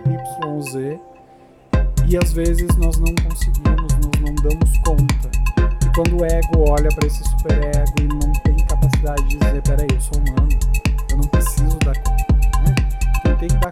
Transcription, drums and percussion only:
0.05 mid tom medium
0.42 high woodblock medium
0.66 claves soft
1.73 kick loud
1.73 claves medium
1.97 closed hi-hat medium
1.97 mid tom medium
2.10 shaker medium
2.21 finger snap medium
2.21 kick loud
2.21 high woodblock soft
2.34 shaker soft
2.45 closed hi-hat medium
2.58 claves medium
2.58 shaker medium
2.69 kick loud
2.69 high woodblock medium
2.82 claves medium
2.82 shaker soft
2.93 closed hi-hat medium
3.06 claves medium
3.06 shaker medium
3.17 finger snap loud
3.17 kick loud
3.30 high woodblock soft
3.30 shaker soft
3.41 closed hi-hat medium
3.41 claves medium
3.54 shaker medium
3.65 kick loud
3.78 high woodblock medium
3.89 closed hi-hat loud
3.89 mid tom medium
4.02 shaker medium
4.13 finger snap medium
4.13 kick loud
4.26 claves medium
4.26 shaker soft
4.37 closed hi-hat medium
4.37 high woodblock soft
4.50 claves medium
4.50 shaker soft
4.61 kick loud
4.74 claves medium
4.74 shaker soft
4.85 closed hi-hat loud
4.85 high woodblock medium
4.98 mid tom loud
4.98 shaker medium
5.09 finger snap loud
5.09 kick loud
5.09 claves medium
5.22 shaker soft
5.33 closed hi-hat medium
5.33 claves medium
5.46 claves medium
5.46 high woodblock soft
5.46 shaker medium
5.57 kick loud
5.81 closed hi-hat loud
5.81 mid tom medium
5.94 claves medium
5.94 high woodblock medium
5.94 shaker medium
6.05 finger snap medium
6.05 kick loud
6.18 shaker soft
6.29 closed hi-hat loud
6.42 claves medium
6.42 shaker soft
6.53 kick loud
6.53 high woodblock soft
6.66 claves medium
6.66 shaker soft
6.77 closed hi-hat loud
6.77 claves medium
6.90 claves medium
6.90 shaker soft
7.01 finger snap medium
7.01 kick loud
7.01 high woodblock medium
7.14 shaker soft
7.25 closed hi-hat medium
7.38 shaker soft
7.49 kick loud
7.62 claves medium
7.62 high woodblock soft
7.73 closed hi-hat loud
7.73 mid tom medium
7.86 shaker medium
7.97 finger snap medium
7.97 kick loud
8.10 high woodblock medium
8.10 shaker soft
8.21 closed hi-hat loud
8.34 claves medium
8.34 shaker medium
8.45 kick loud
8.45 claves medium
8.58 claves medium
8.58 shaker soft
8.69 closed hi-hat loud
8.69 high woodblock soft
8.82 mid tom medium
8.82 shaker soft
8.93 finger snap medium
8.93 kick loud
9.06 shaker soft
9.17 closed hi-hat medium
9.17 claves medium
9.17 high woodblock medium
9.30 claves medium
9.30 shaker soft
9.41 kick loud
9.41 claves medium
9.65 closed hi-hat loud
9.65 mid tom medium
9.78 shaker medium
9.89 finger snap medium
9.89 kick loud
9.89 high woodblock soft
10.02 shaker soft
10.13 closed hi-hat medium
10.26 claves medium
10.26 shaker soft
10.37 kick loud
10.37 high woodblock medium
10.50 claves medium
10.50 shaker soft
10.61 closed hi-hat medium
10.74 claves medium
10.74 shaker soft
10.85 finger snap medium
10.85 kick loud
10.98 high woodblock soft
10.98 shaker soft
11.09 closed hi-hat medium
11.09 claves medium
11.22 shaker soft
11.33 kick loud
11.46 high woodblock medium
11.57 closed hi-hat medium
11.57 mid tom medium
11.70 shaker medium
11.81 finger snap medium
11.81 kick loud
11.94 claves medium
11.94 shaker soft
12.05 closed hi-hat medium
12.05 high woodblock soft
12.18 claves soft
12.18 shaker medium
12.29 kick loud
12.42 claves medium
12.42 shaker soft
12.53 closed hi-hat medium
12.53 high woodblock medium
12.66 mid tom medium
12.66 shaker soft
12.77 finger snap medium
12.77 kick loud
12.77 claves medium
12.90 shaker soft
13.01 closed hi-hat medium
13.01 claves medium
13.14 claves medium
13.14 high woodblock soft
13.14 shaker medium
13.25 kick loud
13.49 closed hi-hat medium
13.49 mid tom medium

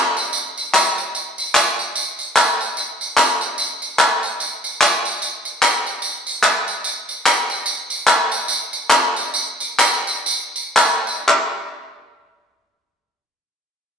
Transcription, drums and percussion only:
0.17 tambourine medium
0.33 tambourine medium
0.58 tambourine medium
0.74 clap medium
0.74 tambourine loud
0.98 tambourine soft
1.15 tambourine medium
1.38 tambourine medium
1.55 clap medium
1.55 tambourine medium
1.79 tambourine soft
1.95 tambourine medium
2.19 tambourine soft
2.36 clap medium
2.36 tambourine medium
2.61 tambourine soft
2.77 tambourine medium
3.01 tambourine medium
3.17 clap medium
3.17 tambourine medium
3.41 tambourine medium
3.58 tambourine medium
3.82 tambourine soft
3.99 clap medium
3.99 tambourine medium
4.23 tambourine soft
4.40 tambourine medium
4.64 tambourine medium
4.81 clap medium
4.81 tambourine medium
5.05 tambourine medium
5.22 tambourine medium
5.45 tambourine soft
5.62 clap medium
5.62 tambourine medium
5.87 tambourine soft
6.02 tambourine medium
6.27 tambourine soft
6.43 clap medium
6.43 tambourine medium
6.68 tambourine medium
6.84 tambourine medium
7.09 tambourine soft
7.26 clap medium
7.26 tambourine medium
7.50 tambourine soft
7.66 tambourine medium
7.90 tambourine medium
8.07 clap medium
8.07 tambourine loud
8.32 tambourine medium
8.48 tambourine medium
8.73 tambourine medium
8.90 clap loud
8.90 tambourine loud
9.16 tambourine medium
9.34 tambourine medium
9.60 tambourine medium
9.79 clap medium
9.79 tambourine medium
10.07 tambourine medium
10.26 tambourine medium
10.56 tambourine medium
10.77 clap loud
10.77 tambourine loud
11.07 tambourine soft
11.28 clap medium

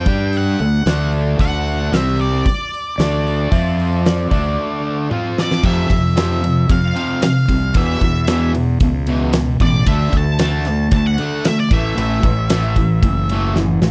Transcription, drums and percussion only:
0.06 kick medium
0.06 open hi-hat soft
0.33 open hi-hat medium
0.59 open hi-hat soft
0.86 snare loud
0.86 open hi-hat medium
1.13 open hi-hat soft
1.39 kick medium
1.39 open hi-hat medium
1.67 open hi-hat soft
1.93 snare medium
1.93 open hi-hat medium
2.20 open hi-hat soft
2.46 kick medium
2.46 open hi-hat medium
2.74 open hi-hat soft
2.99 snare medium
2.99 open hi-hat medium
3.27 open hi-hat soft
3.52 kick medium
3.52 open hi-hat medium
3.80 open hi-hat soft
4.06 snare loud
4.06 open hi-hat medium
4.31 kick medium
4.31 open hi-hat soft
5.11 high tom soft
5.38 snare medium
5.51 snare medium
5.63 kick medium
5.63 crash medium
5.90 kick medium
5.90 ride medium
6.17 snare loud
6.17 ride medium
6.44 ride medium
6.69 kick loud
6.69 ride medium
6.96 ride medium
7.22 snare loud
7.22 ride medium
7.49 kick medium
7.49 ride medium
7.74 kick loud
7.74 ride medium
8.01 kick medium
8.01 ride medium
8.27 snare loud
8.27 ride loud
8.54 ride medium
8.80 kick loud
8.80 ride medium
9.07 ride medium
9.33 snare loud
9.33 ride medium
9.60 kick medium
9.60 ride medium
9.87 kick medium
9.87 ride medium
10.13 kick medium
10.13 ride medium
10.39 snare loud
10.39 ride medium
10.65 snare soft
10.65 ride medium
10.91 kick loud
10.91 ride medium
11.18 ride medium
11.45 snare loud
11.45 ride loud
11.71 kick loud
11.71 ride medium
11.98 ride medium
12.23 kick medium
12.23 ride medium
12.50 snare loud
12.50 ride medium
12.76 kick medium
12.76 ride medium
13.03 kick loud
13.03 ride medium
13.29 ride medium
13.56 snare medium
13.82 snare medium

